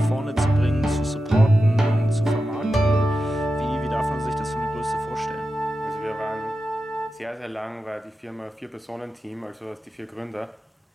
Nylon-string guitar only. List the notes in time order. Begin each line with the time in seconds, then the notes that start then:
Already playing: A3 D4 F#4 A4
0.36 D3
0.83 D4 F#4 A4
1.31 A3
1.78 D4 F#4 A4
2.25 D4 F#4 A4
2.53 D3
2.63 A3
2.73 D4
2.83 F#4
2.93 A4